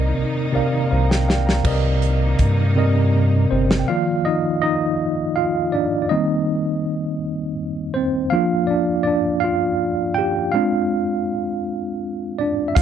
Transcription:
Already playing: analog synth bass C2, tine electric piano C3 C4 A#4 D5 D#5, string section D#3 A#3 D#4
0.19 analog synth bass C2
0.52 analog synth bass C2, tine electric piano C3 C4 A#4 D5 F5
0.91 analog synth bass C2, tine electric piano C5 F5 A#5
1.10 tine electric piano G5, snare
1.28 tine electric piano D5 F5 G5, snare
1.47 tine electric piano F5 A#5, snare
1.64 analog synth bass C2, tine electric piano C3 C4 A#4 D5 D#5, string section D#3 A#3 D#4, kick, crash
2.02 closed hi-hat
2.39 analog synth bass G2, kick, closed hi-hat
2.75 tine electric piano C3 C4 A#4 D5 D#5
3.51 analog synth bass G1, tine electric piano C4 C5
3.71 snare
3.79 tine electric piano G5
3.88 tine electric piano D#3 F3 A#3 F4 D5 F5
4.25 tine electric piano D#4 D#5
4.62 tine electric piano D#4 D#5
5.36 tine electric piano F4 F5
5.72 tine electric piano D4 D5
6.02 tine electric piano D5
6.09 tine electric piano D#3 G3 A#3 C4 D#4 D#5
7.94 tine electric piano C4 C5
8.30 tine electric piano F3 A#3 D4 F4 F5
8.67 tine electric piano D4 D5
9.03 tine electric piano D5
9.07 tine electric piano D4
9.40 tine electric piano F5
9.44 tine electric piano F4
10.14 tine electric piano G4 G5
10.52 tine electric piano G#3 C4 D4 F4 F5
12.39 tine electric piano D4 D5
12.68 tine electric piano E5
12.75 analog synth bass C2, string section D#3 A#3 C4 F4, tine electric piano F3 A#3 D#4 F4 D5 F5, kick, closed hi-hat

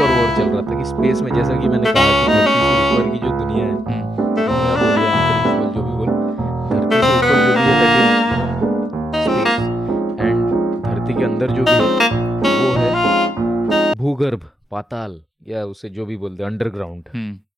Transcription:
Already playing: tenor saxophone E4
0.04 grand piano C#2
0.36 grand piano F#3 G#3 A3 B3 E4
0.66 grand piano C#2
0.98 grand piano F#3 G#3 A3 B3 E4
1.30 grand piano C#2 C#3
1.63 grand piano F#3 G#3 A3 B3 E4
1.85 tenor saxophone A3
1.95 grand piano C#2, tenor saxophone C#4
2.26 grand piano F#3 G#3 A3 B3 E4, tenor saxophone D#4
2.46 tenor saxophone C#4
2.59 grand piano C#2
2.90 grand piano F#3 G#3 A3 B3 E4
3.22 grand piano C#2
3.54 grand piano F#3 G#3 A3 B3 E4
3.86 grand piano A1
4.18 grand piano G3 A3 B3 C4 D4
4.37 tenor saxophone A3
4.48 grand piano E1, tenor saxophone C4
4.76 tenor saxophone D4
4.81 grand piano G3 A3 B3 C4 D4
4.96 tenor saxophone E4
5.13 grand piano E1 E2
5.45 grand piano G3 A3 B3 C4 D4
5.75 grand piano E1
6.06 grand piano G3 A3 B3 C4 D4
6.38 grand piano E1
6.70 grand piano G3 A3 B3 C4 D4
6.91 tenor saxophone A3
7.02 grand piano E1, tenor saxophone C4
7.22 tenor saxophone B3
7.33 grand piano G3 A3 B3 C4 D4
7.56 tenor saxophone A#3
7.65 grand piano A#1 D3
7.98 grand piano G#3 A#3 B3 D4
8.31 grand piano F1
8.61 grand piano G#3 A#3 B3 D4
8.93 grand piano D#2
9.13 tenor saxophone D#4
9.25 grand piano F3 G#3 C4 C#4 D#4, tenor saxophone C4
9.45 tenor saxophone A#3
9.58 grand piano A#1
9.88 grand piano F3 G#3 C4 C#4 D#4
10.20 grand piano A#1 A#2
10.51 grand piano F3 G#3 C4 C#4 D#4
10.83 grand piano A#1 A#2
11.16 grand piano F3 G#3 C4 C#4 D#4
11.48 grand piano A#1
11.66 tenor saxophone D#4
11.78 grand piano F3 G#3 C4 C#4 D#4, tenor saxophone C4
12.00 tenor saxophone A#3
12.11 grand piano A#1
12.41 grand piano F3 G#3 C4 C#4 D#4, tenor saxophone C#4
12.73 grand piano A#1, tenor saxophone D#4
12.94 tenor saxophone F4
13.04 grand piano F3 G#3 C4 C#4 D#4
13.37 grand piano A#1 A#2
13.68 grand piano F3 G#3 C4 C#4 D#4, tenor saxophone D#4

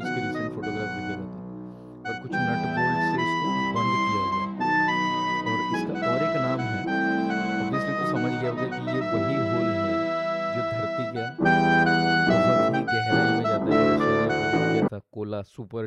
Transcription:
0.01 grand piano B1 B2 D#3 F#3 B3 F#4, double bass B1, bandoneon F#5
0.35 bandoneon D#5
0.63 bandoneon F#5
2.05 bandoneon F#5
2.29 double bass E2, grand piano E2 E3 G3 B3, string section G3 B3 E4
2.33 grand piano G4, bandoneon G5
2.77 bandoneon A5
3.18 bandoneon B5
3.43 grand piano C2 C3 E3 G3 C4 G4, double bass C2, string section G3 C4 E4
3.76 bandoneon C6
4.32 bandoneon C6
4.57 double bass B1, grand piano B1 B2 D#3 F#3 B3 F#4, string section F#3 B3 D#4, bandoneon A5
4.88 bandoneon B5
5.46 bandoneon B5
5.71 double bass B1, grand piano B1 B2 E3 G#3 B3 G#4, string section G#3 B3 E4, bandoneon G#5
5.95 bandoneon F#5
6.02 bandoneon E5
6.59 bandoneon F#5
6.84 double bass C2, grand piano C2 C3 E3 A3 C4, string section A3 C4 E4, bandoneon G5
6.88 grand piano A4
7.30 bandoneon F#5
7.73 bandoneon D#5
7.97 grand piano B1 B2 D#3 F#3 B3 F#4, double bass B1, string section F#3 B3 D#4
8.16 bandoneon F#5
8.44 bandoneon E5
8.57 bandoneon D#5
8.71 bandoneon F#5
8.87 bandoneon E5
8.94 bandoneon D#5
9.01 bandoneon E5
9.11 grand piano E2 E3 G3 B3 G4, string section G3 B3 E4
11.16 bandoneon F#5
11.38 double bass E2, grand piano E2 E3 G3 B3
11.42 grand piano G4, bandoneon G5
11.86 bandoneon F#5
12.26 double bass B1, grand piano B1 B2 E3 G3 B3 G4, bandoneon E5
12.54 double bass A1, grand piano A1 A2 E3 A3 C#4 G4
12.74 bandoneon G5
12.88 bandoneon F#5
13.11 double bass E1, grand piano E1 E2 E3 A3 C#4 G4
13.40 double bass C2
13.44 grand piano B1, bandoneon E5
13.53 grand piano C2
13.61 grand piano C#2
13.66 double bass D2, grand piano D2 D3 E3 A3 D4
13.71 grand piano F#4, bandoneon E5
14.00 bandoneon D5
14.29 bandoneon F#5
14.53 grand piano A1 A2 E3 A3 D4 F#4, double bass A1
14.81 double bass G1, grand piano G1 G2 D3 G3 B3 G4

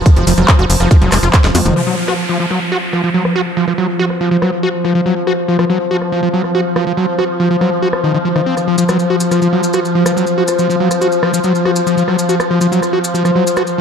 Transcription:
Already playing: synth drone F3, ambient pad F4 C5 A#5
0.06 kick, closed hi-hat, maracas
0.16 analog synth bass F1, acid bass F3, closed hi-hat
0.27 analog synth bass F1, acid bass F3, open hi-hat, ride, maracas
0.37 analog synth bass F1, acid bass F#3, cross-stick, closed hi-hat, maracas
0.48 kick, clap, closed hi-hat, maracas
0.59 analog synth bass F1, acid bass F#4, closed hi-hat
0.70 analog synth bass F1, open hi-hat, ride, maracas
0.80 analog synth bass F1, acid bass F3, cross-stick, closed hi-hat, maracas
0.91 acid bass F3, kick, closed hi-hat, maracas
1.02 analog synth bass F1, acid bass F#3, closed hi-hat
1.12 analog synth bass F1, acid bass G#3, cross-stick, clap, open hi-hat, ride, maracas
1.23 analog synth bass F1, acid bass F4, closed hi-hat, maracas
1.33 kick, clap, closed hi-hat, maracas
1.44 analog synth bass F1, acid bass G#3, snare, closed hi-hat
1.55 analog synth bass F2, acid bass F#4, open hi-hat, mid tom, ride, maracas
1.65 analog synth bass F1, acid bass D#3, closed hi-hat, mid tom, maracas
1.76 synth drone F3, acid bass F3, ambient pad F4, cross-stick, downlifter
1.87 acid bass F#3
2.01 ambient pad F5
2.08 acid bass F#4, cross-stick
2.29 acid bass F3
2.40 acid bass F3
2.50 acid bass F#3, cross-stick
2.59 ambient pad C5
2.72 acid bass F#4
2.93 acid bass F3, cross-stick
3.04 acid bass F3
3.14 acid bass F#3
3.25 cross-stick
3.36 acid bass F#4
3.57 acid bass F3
3.67 acid bass F3, cross-stick
3.78 acid bass F#3
3.99 acid bass F#4
4.10 cross-stick
4.21 acid bass F3
4.31 acid bass F3, closed hi-hat
4.42 acid bass F#3, cross-stick
4.63 acid bass F#4
4.74 closed hi-hat
4.85 acid bass F3, cross-stick
4.95 acid bass F3
5.06 acid bass F#3
5.16 closed hi-hat
5.27 acid bass F#4, cross-stick
5.48 acid bass F3
5.59 acid bass F3, cross-stick
5.70 acid bass F#3
5.80 closed hi-hat
5.91 acid bass F#4
6.02 cross-stick
6.12 acid bass F3
6.23 acid bass F3
6.33 acid bass F#3
6.44 cross-stick
6.55 acid bass F#4
6.76 acid bass F3, cross-stick
6.87 acid bass F3, closed hi-hat
6.97 acid bass F#3
7.19 acid bass F#4, cross-stick
7.29 closed hi-hat
7.40 acid bass F3
7.50 acid bass F3
7.61 acid bass F#3, cross-stick
7.72 closed hi-hat
7.82 acid bass F#4
7.93 cross-stick, closed hi-hat
8.04 acid bass D#3
8.14 acid bass D#3
8.25 acid bass F3
8.36 acid bass D#3, cross-stick
8.46 acid bass C4
8.57 cross-stick, closed hi-hat, maracas
8.68 acid bass F3
8.78 acid bass F3, maracas
8.89 acid bass F#3, cross-stick, maracas
8.99 closed hi-hat, maracas
9.10 acid bass F#4
9.20 maracas
9.31 acid bass F3, cross-stick, maracas
9.42 acid bass F3, closed hi-hat, maracas
9.53 acid bass F#3
9.63 closed hi-hat, maracas
9.73 acid bass F#4, cross-stick, maracas
9.85 closed hi-hat, maracas
9.95 acid bass F3
10.06 acid bass F3, cross-stick, maracas
10.16 acid bass F#3, maracas
10.27 closed hi-hat, maracas
10.38 acid bass F#4
10.48 cross-stick, closed hi-hat, maracas
10.59 acid bass F3, closed hi-hat, maracas
10.70 acid bass F3, closed hi-hat, maracas
10.80 acid bass F#3
10.91 cross-stick, closed hi-hat, maracas
11.02 acid bass F#4, maracas
11.12 closed hi-hat, maracas
11.23 acid bass F3, cross-stick
11.34 acid bass F3, maracas
11.44 acid bass F#3, closed hi-hat, maracas
11.55 closed hi-hat, maracas
11.65 acid bass F#4, cross-stick
11.76 closed hi-hat, maracas
11.87 acid bass F3, closed hi-hat, maracas
11.97 acid bass F3, closed hi-hat, maracas
12.08 acid bass F#3, cross-stick, closed hi-hat
12.19 closed hi-hat, maracas
12.29 acid bass F#4, maracas
12.40 cross-stick, closed hi-hat, maracas
12.50 acid bass F3, closed hi-hat
12.61 acid bass F3, closed hi-hat, maracas
12.72 acid bass F#3, closed hi-hat, maracas
12.82 cross-stick, closed hi-hat, maracas
12.93 acid bass F#4, closed hi-hat
13.04 closed hi-hat, maracas
13.14 acid bass F3, closed hi-hat, maracas
13.25 acid bass F3, cross-stick, closed hi-hat, maracas
13.36 acid bass F#3, closed hi-hat
13.46 closed hi-hat, maracas
13.57 acid bass F#4, cross-stick, maracas
13.67 closed hi-hat, maracas

